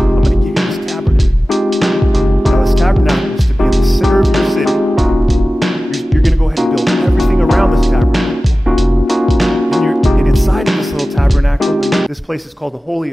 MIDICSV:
0, 0, Header, 1, 4, 480
1, 0, Start_track
1, 0, Tempo, 631579
1, 1868, Time_signature, 4, 2, 24, 8
1, 9169, End_track
2, 0, Start_track
2, 0, Title_t, "Tine electric piano"
2, 0, Program_c, 0, 4
2, 0, Note_on_c, 0, 56, 98
2, 0, Note_on_c, 0, 60, 87
2, 0, Note_on_c, 0, 63, 90
2, 0, Note_on_c, 0, 65, 84
2, 0, Note_on_c, 0, 67, 103
2, 954, Note_off_c, 0, 56, 0
2, 955, Note_off_c, 0, 60, 0
2, 956, Note_off_c, 0, 63, 0
2, 957, Note_off_c, 0, 65, 0
2, 958, Note_off_c, 0, 67, 0
2, 1133, Note_on_c, 0, 56, 94
2, 1136, Note_on_c, 0, 60, 78
2, 1137, Note_on_c, 0, 63, 80
2, 1140, Note_on_c, 0, 65, 87
2, 1142, Note_on_c, 0, 67, 108
2, 1366, Note_off_c, 0, 56, 0
2, 1368, Note_off_c, 0, 60, 0
2, 1368, Note_off_c, 0, 63, 0
2, 1370, Note_off_c, 0, 65, 0
2, 1371, Note_off_c, 0, 67, 0
2, 1382, Note_on_c, 0, 56, 73
2, 1383, Note_on_c, 0, 60, 68
2, 1386, Note_on_c, 0, 63, 67
2, 1388, Note_on_c, 0, 65, 66
2, 1390, Note_on_c, 0, 67, 85
2, 1611, Note_off_c, 0, 56, 0
2, 1611, Note_off_c, 0, 60, 0
2, 1613, Note_off_c, 0, 63, 0
2, 1614, Note_off_c, 0, 65, 0
2, 1615, Note_off_c, 0, 67, 0
2, 1624, Note_on_c, 0, 56, 70
2, 1625, Note_on_c, 0, 60, 67
2, 1627, Note_on_c, 0, 63, 62
2, 1629, Note_on_c, 0, 65, 69
2, 1632, Note_on_c, 0, 67, 81
2, 1852, Note_off_c, 0, 56, 0
2, 1852, Note_off_c, 0, 60, 0
2, 1853, Note_off_c, 0, 63, 0
2, 1854, Note_off_c, 0, 65, 0
2, 1856, Note_off_c, 0, 67, 0
2, 1861, Note_on_c, 0, 56, 90
2, 1863, Note_on_c, 0, 60, 88
2, 1865, Note_on_c, 0, 63, 87
2, 1867, Note_on_c, 0, 65, 81
2, 1869, Note_on_c, 0, 67, 105
2, 2542, Note_off_c, 0, 56, 0
2, 2543, Note_off_c, 0, 60, 0
2, 2544, Note_off_c, 0, 63, 0
2, 2545, Note_off_c, 0, 65, 0
2, 2546, Note_off_c, 0, 67, 0
2, 2729, Note_on_c, 0, 56, 100
2, 2731, Note_on_c, 0, 60, 87
2, 2733, Note_on_c, 0, 63, 87
2, 2734, Note_on_c, 0, 65, 87
2, 2737, Note_on_c, 0, 67, 104
2, 3042, Note_off_c, 0, 56, 0
2, 3043, Note_off_c, 0, 60, 0
2, 3044, Note_off_c, 0, 63, 0
2, 3044, Note_off_c, 0, 65, 0
2, 3046, Note_off_c, 0, 67, 0
2, 3061, Note_on_c, 0, 56, 84
2, 3064, Note_on_c, 0, 60, 81
2, 3065, Note_on_c, 0, 63, 86
2, 3067, Note_on_c, 0, 65, 84
2, 3070, Note_on_c, 0, 67, 110
2, 3290, Note_off_c, 0, 56, 0
2, 3292, Note_off_c, 0, 60, 0
2, 3292, Note_off_c, 0, 63, 0
2, 3293, Note_off_c, 0, 65, 0
2, 3295, Note_off_c, 0, 67, 0
2, 3302, Note_on_c, 0, 56, 73
2, 3304, Note_on_c, 0, 60, 72
2, 3306, Note_on_c, 0, 63, 66
2, 3308, Note_on_c, 0, 65, 69
2, 3310, Note_on_c, 0, 67, 81
2, 3526, Note_off_c, 0, 56, 0
2, 3528, Note_off_c, 0, 60, 0
2, 3530, Note_off_c, 0, 63, 0
2, 3532, Note_off_c, 0, 65, 0
2, 3535, Note_off_c, 0, 67, 0
2, 3535, Note_on_c, 0, 56, 80
2, 3537, Note_on_c, 0, 60, 72
2, 3539, Note_on_c, 0, 63, 72
2, 3541, Note_on_c, 0, 65, 74
2, 3543, Note_on_c, 0, 67, 86
2, 3767, Note_off_c, 0, 56, 0
2, 3768, Note_off_c, 0, 60, 0
2, 3769, Note_off_c, 0, 63, 0
2, 3770, Note_off_c, 0, 65, 0
2, 3771, Note_off_c, 0, 67, 0
2, 3778, Note_on_c, 0, 58, 95
2, 3780, Note_on_c, 0, 61, 86
2, 3781, Note_on_c, 0, 63, 86
2, 3784, Note_on_c, 0, 65, 92
2, 3786, Note_on_c, 0, 66, 108
2, 4785, Note_off_c, 0, 58, 0
2, 4786, Note_off_c, 0, 61, 0
2, 4787, Note_off_c, 0, 63, 0
2, 4788, Note_off_c, 0, 65, 0
2, 4789, Note_off_c, 0, 66, 0
2, 4995, Note_on_c, 0, 58, 96
2, 4997, Note_on_c, 0, 61, 81
2, 4999, Note_on_c, 0, 63, 85
2, 5001, Note_on_c, 0, 65, 83
2, 5003, Note_on_c, 0, 66, 100
2, 5217, Note_off_c, 0, 58, 0
2, 5218, Note_off_c, 0, 61, 0
2, 5219, Note_off_c, 0, 63, 0
2, 5220, Note_off_c, 0, 65, 0
2, 5221, Note_off_c, 0, 66, 0
2, 5245, Note_on_c, 0, 58, 71
2, 5247, Note_on_c, 0, 61, 66
2, 5248, Note_on_c, 0, 63, 73
2, 5251, Note_on_c, 0, 65, 66
2, 5253, Note_on_c, 0, 66, 81
2, 5452, Note_off_c, 0, 58, 0
2, 5453, Note_off_c, 0, 61, 0
2, 5455, Note_off_c, 0, 63, 0
2, 5457, Note_off_c, 0, 65, 0
2, 5460, Note_off_c, 0, 66, 0
2, 5461, Note_on_c, 0, 58, 80
2, 5463, Note_on_c, 0, 61, 70
2, 5464, Note_on_c, 0, 63, 68
2, 5467, Note_on_c, 0, 65, 74
2, 5469, Note_on_c, 0, 66, 88
2, 5681, Note_off_c, 0, 58, 0
2, 5683, Note_off_c, 0, 61, 0
2, 5685, Note_off_c, 0, 63, 0
2, 5686, Note_off_c, 0, 65, 0
2, 5690, Note_off_c, 0, 66, 0
2, 5690, Note_on_c, 0, 58, 93
2, 5692, Note_on_c, 0, 61, 86
2, 5694, Note_on_c, 0, 63, 88
2, 5695, Note_on_c, 0, 65, 86
2, 5699, Note_on_c, 0, 66, 96
2, 6376, Note_off_c, 0, 58, 0
2, 6377, Note_off_c, 0, 61, 0
2, 6378, Note_off_c, 0, 63, 0
2, 6379, Note_off_c, 0, 65, 0
2, 6381, Note_off_c, 0, 66, 0
2, 6580, Note_on_c, 0, 58, 89
2, 6582, Note_on_c, 0, 61, 86
2, 6583, Note_on_c, 0, 63, 82
2, 6586, Note_on_c, 0, 65, 90
2, 6588, Note_on_c, 0, 66, 107
2, 6887, Note_off_c, 0, 58, 0
2, 6888, Note_off_c, 0, 61, 0
2, 6889, Note_off_c, 0, 63, 0
2, 6890, Note_off_c, 0, 65, 0
2, 6891, Note_off_c, 0, 66, 0
2, 6909, Note_on_c, 0, 58, 90
2, 6911, Note_on_c, 0, 61, 82
2, 6912, Note_on_c, 0, 63, 85
2, 6915, Note_on_c, 0, 65, 90
2, 6917, Note_on_c, 0, 66, 100
2, 7134, Note_off_c, 0, 58, 0
2, 7135, Note_off_c, 0, 61, 0
2, 7136, Note_off_c, 0, 63, 0
2, 7137, Note_off_c, 0, 65, 0
2, 7139, Note_off_c, 0, 66, 0
2, 7146, Note_on_c, 0, 58, 69
2, 7147, Note_on_c, 0, 61, 65
2, 7150, Note_on_c, 0, 63, 63
2, 7152, Note_on_c, 0, 65, 58
2, 7153, Note_on_c, 0, 66, 81
2, 7373, Note_off_c, 0, 58, 0
2, 7374, Note_off_c, 0, 61, 0
2, 7375, Note_off_c, 0, 63, 0
2, 7376, Note_off_c, 0, 65, 0
2, 7376, Note_off_c, 0, 66, 0
2, 7384, Note_on_c, 0, 58, 72
2, 7386, Note_on_c, 0, 61, 76
2, 7388, Note_on_c, 0, 63, 76
2, 7389, Note_on_c, 0, 65, 72
2, 7391, Note_on_c, 0, 66, 88
2, 7612, Note_off_c, 0, 58, 0
2, 7613, Note_off_c, 0, 61, 0
2, 7614, Note_off_c, 0, 63, 0
2, 7615, Note_off_c, 0, 65, 0
2, 7615, Note_off_c, 0, 66, 0
2, 7636, Note_on_c, 0, 56, 100
2, 7638, Note_on_c, 0, 60, 87
2, 7640, Note_on_c, 0, 63, 90
2, 7642, Note_on_c, 0, 65, 82
2, 7644, Note_on_c, 0, 67, 106
2, 8635, Note_off_c, 0, 56, 0
2, 8635, Note_off_c, 0, 60, 0
2, 8636, Note_off_c, 0, 63, 0
2, 8637, Note_off_c, 0, 65, 0
2, 8638, Note_off_c, 0, 67, 0
2, 8816, Note_on_c, 0, 56, 91
2, 8818, Note_on_c, 0, 60, 81
2, 8820, Note_on_c, 0, 63, 81
2, 8822, Note_on_c, 0, 65, 85
2, 8825, Note_on_c, 0, 67, 108
2, 9048, Note_off_c, 0, 56, 0
2, 9049, Note_off_c, 0, 60, 0
2, 9050, Note_off_c, 0, 63, 0
2, 9051, Note_off_c, 0, 65, 0
2, 9052, Note_off_c, 0, 67, 0
2, 9064, Note_on_c, 0, 56, 75
2, 9067, Note_on_c, 0, 60, 71
2, 9068, Note_on_c, 0, 63, 66
2, 9071, Note_on_c, 0, 65, 67
2, 9073, Note_on_c, 0, 67, 84
2, 9169, Note_off_c, 0, 56, 0
2, 9169, Note_off_c, 0, 60, 0
2, 9169, Note_off_c, 0, 63, 0
2, 9169, Note_off_c, 0, 65, 0
2, 9169, Note_off_c, 0, 67, 0
2, 9169, End_track
3, 0, Start_track
3, 0, Title_t, "Sub bass"
3, 0, Program_c, 1, 38
3, 0, Note_on_c, 1, 29, 110
3, 310, Note_off_c, 1, 29, 0
3, 813, Note_on_c, 1, 32, 90
3, 883, Note_off_c, 1, 32, 0
3, 905, Note_on_c, 1, 27, 99
3, 1088, Note_off_c, 1, 27, 0
3, 1626, Note_on_c, 1, 30, 84
3, 1808, Note_off_c, 1, 30, 0
3, 1865, Note_on_c, 1, 29, 107
3, 2230, Note_off_c, 1, 29, 0
3, 2737, Note_on_c, 1, 27, 87
3, 2805, Note_off_c, 1, 27, 0
3, 2827, Note_on_c, 1, 29, 96
3, 3009, Note_off_c, 1, 29, 0
3, 3786, Note_on_c, 1, 27, 102
3, 4151, Note_off_c, 1, 27, 0
3, 4652, Note_on_c, 1, 30, 88
3, 4722, Note_off_c, 1, 30, 0
3, 4745, Note_on_c, 1, 27, 94
3, 4928, Note_off_c, 1, 27, 0
3, 5468, Note_on_c, 1, 28, 83
3, 5650, Note_off_c, 1, 28, 0
3, 5705, Note_on_c, 1, 27, 116
3, 6070, Note_off_c, 1, 27, 0
3, 6579, Note_on_c, 1, 27, 90
3, 6646, Note_off_c, 1, 27, 0
3, 6669, Note_on_c, 1, 29, 106
3, 6850, Note_off_c, 1, 29, 0
3, 7626, Note_on_c, 1, 29, 109
3, 7990, Note_off_c, 1, 29, 0
3, 8493, Note_on_c, 1, 32, 88
3, 8563, Note_off_c, 1, 32, 0
3, 8586, Note_on_c, 1, 27, 100
3, 8769, Note_off_c, 1, 27, 0
3, 9169, End_track
4, 0, Start_track
4, 0, Title_t, "Drums"
4, 176, Note_on_c, 9, 36, 91
4, 188, Note_on_c, 9, 42, 67
4, 252, Note_off_c, 9, 36, 0
4, 264, Note_off_c, 9, 42, 0
4, 428, Note_on_c, 9, 40, 95
4, 430, Note_on_c, 9, 38, 116
4, 432, Note_on_c, 9, 42, 90
4, 504, Note_off_c, 9, 40, 0
4, 506, Note_off_c, 9, 38, 0
4, 508, Note_off_c, 9, 42, 0
4, 671, Note_on_c, 9, 42, 71
4, 747, Note_off_c, 9, 42, 0
4, 812, Note_on_c, 9, 36, 86
4, 888, Note_off_c, 9, 36, 0
4, 905, Note_on_c, 9, 36, 86
4, 911, Note_on_c, 9, 42, 78
4, 981, Note_off_c, 9, 36, 0
4, 987, Note_off_c, 9, 42, 0
4, 1152, Note_on_c, 9, 42, 72
4, 1228, Note_off_c, 9, 42, 0
4, 1310, Note_on_c, 9, 42, 60
4, 1379, Note_on_c, 9, 40, 90
4, 1381, Note_on_c, 9, 38, 114
4, 1386, Note_off_c, 9, 42, 0
4, 1391, Note_on_c, 9, 42, 103
4, 1455, Note_off_c, 9, 40, 0
4, 1457, Note_off_c, 9, 38, 0
4, 1467, Note_off_c, 9, 42, 0
4, 1536, Note_on_c, 9, 36, 93
4, 1612, Note_off_c, 9, 36, 0
4, 1631, Note_on_c, 9, 42, 56
4, 1707, Note_off_c, 9, 42, 0
4, 1865, Note_on_c, 9, 36, 109
4, 1869, Note_on_c, 9, 42, 103
4, 1941, Note_off_c, 9, 36, 0
4, 1945, Note_off_c, 9, 42, 0
4, 2109, Note_on_c, 9, 42, 65
4, 2185, Note_off_c, 9, 42, 0
4, 2252, Note_on_c, 9, 36, 97
4, 2328, Note_off_c, 9, 36, 0
4, 2348, Note_on_c, 9, 40, 96
4, 2350, Note_on_c, 9, 38, 118
4, 2351, Note_on_c, 9, 42, 87
4, 2424, Note_off_c, 9, 40, 0
4, 2426, Note_off_c, 9, 38, 0
4, 2427, Note_off_c, 9, 42, 0
4, 2577, Note_on_c, 9, 36, 96
4, 2590, Note_on_c, 9, 42, 71
4, 2653, Note_off_c, 9, 36, 0
4, 2666, Note_off_c, 9, 42, 0
4, 2831, Note_on_c, 9, 42, 81
4, 2907, Note_off_c, 9, 42, 0
4, 3065, Note_on_c, 9, 36, 86
4, 3071, Note_on_c, 9, 42, 72
4, 3141, Note_off_c, 9, 36, 0
4, 3147, Note_off_c, 9, 42, 0
4, 3215, Note_on_c, 9, 36, 88
4, 3229, Note_on_c, 9, 42, 59
4, 3291, Note_off_c, 9, 36, 0
4, 3299, Note_on_c, 9, 40, 94
4, 3301, Note_on_c, 9, 38, 114
4, 3305, Note_off_c, 9, 42, 0
4, 3311, Note_on_c, 9, 42, 100
4, 3375, Note_off_c, 9, 40, 0
4, 3377, Note_off_c, 9, 38, 0
4, 3387, Note_off_c, 9, 42, 0
4, 3552, Note_on_c, 9, 42, 57
4, 3628, Note_off_c, 9, 42, 0
4, 3786, Note_on_c, 9, 36, 105
4, 3789, Note_on_c, 9, 42, 103
4, 3862, Note_off_c, 9, 36, 0
4, 3865, Note_off_c, 9, 42, 0
4, 4016, Note_on_c, 9, 36, 92
4, 4029, Note_on_c, 9, 42, 65
4, 4092, Note_off_c, 9, 36, 0
4, 4105, Note_off_c, 9, 42, 0
4, 4269, Note_on_c, 9, 40, 97
4, 4270, Note_on_c, 9, 38, 114
4, 4272, Note_on_c, 9, 42, 91
4, 4345, Note_off_c, 9, 40, 0
4, 4346, Note_off_c, 9, 38, 0
4, 4348, Note_off_c, 9, 42, 0
4, 4511, Note_on_c, 9, 42, 69
4, 4587, Note_off_c, 9, 42, 0
4, 4652, Note_on_c, 9, 36, 84
4, 4728, Note_off_c, 9, 36, 0
4, 4744, Note_on_c, 9, 36, 85
4, 4751, Note_on_c, 9, 42, 79
4, 4820, Note_off_c, 9, 36, 0
4, 4827, Note_off_c, 9, 42, 0
4, 4991, Note_on_c, 9, 42, 70
4, 5067, Note_off_c, 9, 42, 0
4, 5150, Note_on_c, 9, 42, 62
4, 5219, Note_on_c, 9, 40, 89
4, 5220, Note_on_c, 9, 38, 117
4, 5226, Note_off_c, 9, 42, 0
4, 5231, Note_on_c, 9, 42, 103
4, 5295, Note_off_c, 9, 40, 0
4, 5296, Note_off_c, 9, 38, 0
4, 5307, Note_off_c, 9, 42, 0
4, 5375, Note_on_c, 9, 36, 96
4, 5451, Note_off_c, 9, 36, 0
4, 5470, Note_on_c, 9, 42, 58
4, 5546, Note_off_c, 9, 42, 0
4, 5705, Note_on_c, 9, 36, 105
4, 5708, Note_on_c, 9, 42, 101
4, 5781, Note_off_c, 9, 36, 0
4, 5784, Note_off_c, 9, 42, 0
4, 5950, Note_on_c, 9, 42, 68
4, 6026, Note_off_c, 9, 42, 0
4, 6092, Note_on_c, 9, 36, 100
4, 6168, Note_off_c, 9, 36, 0
4, 6189, Note_on_c, 9, 40, 97
4, 6190, Note_on_c, 9, 38, 117
4, 6192, Note_on_c, 9, 42, 91
4, 6265, Note_off_c, 9, 40, 0
4, 6266, Note_off_c, 9, 38, 0
4, 6268, Note_off_c, 9, 42, 0
4, 6418, Note_on_c, 9, 36, 97
4, 6431, Note_on_c, 9, 42, 70
4, 6494, Note_off_c, 9, 36, 0
4, 6507, Note_off_c, 9, 42, 0
4, 6672, Note_on_c, 9, 42, 76
4, 6748, Note_off_c, 9, 42, 0
4, 6913, Note_on_c, 9, 42, 74
4, 6989, Note_off_c, 9, 42, 0
4, 7056, Note_on_c, 9, 36, 91
4, 7071, Note_on_c, 9, 42, 62
4, 7132, Note_off_c, 9, 36, 0
4, 7142, Note_on_c, 9, 40, 91
4, 7144, Note_on_c, 9, 38, 111
4, 7147, Note_off_c, 9, 42, 0
4, 7154, Note_on_c, 9, 42, 104
4, 7218, Note_off_c, 9, 40, 0
4, 7220, Note_off_c, 9, 38, 0
4, 7230, Note_off_c, 9, 42, 0
4, 7393, Note_on_c, 9, 42, 56
4, 7469, Note_off_c, 9, 42, 0
4, 7626, Note_on_c, 9, 36, 108
4, 7630, Note_on_c, 9, 42, 102
4, 7702, Note_off_c, 9, 36, 0
4, 7706, Note_off_c, 9, 42, 0
4, 7857, Note_on_c, 9, 36, 93
4, 7871, Note_on_c, 9, 42, 69
4, 7933, Note_off_c, 9, 36, 0
4, 7947, Note_off_c, 9, 42, 0
4, 8104, Note_on_c, 9, 26, 71
4, 8110, Note_on_c, 9, 40, 93
4, 8112, Note_on_c, 9, 38, 116
4, 8113, Note_on_c, 9, 42, 89
4, 8180, Note_off_c, 9, 26, 0
4, 8186, Note_off_c, 9, 40, 0
4, 8188, Note_off_c, 9, 38, 0
4, 8189, Note_off_c, 9, 42, 0
4, 8353, Note_on_c, 9, 42, 69
4, 8429, Note_off_c, 9, 42, 0
4, 8494, Note_on_c, 9, 36, 87
4, 8570, Note_off_c, 9, 36, 0
4, 8586, Note_on_c, 9, 36, 87
4, 8593, Note_on_c, 9, 42, 78
4, 8662, Note_off_c, 9, 36, 0
4, 8669, Note_off_c, 9, 42, 0
4, 8833, Note_on_c, 9, 42, 71
4, 8909, Note_off_c, 9, 42, 0
4, 8989, Note_on_c, 9, 42, 60
4, 9060, Note_on_c, 9, 40, 90
4, 9062, Note_on_c, 9, 38, 114
4, 9065, Note_off_c, 9, 42, 0
4, 9070, Note_on_c, 9, 26, 68
4, 9072, Note_on_c, 9, 42, 104
4, 9136, Note_off_c, 9, 40, 0
4, 9138, Note_off_c, 9, 38, 0
4, 9146, Note_off_c, 9, 26, 0
4, 9148, Note_off_c, 9, 42, 0
4, 9169, End_track
0, 0, End_of_file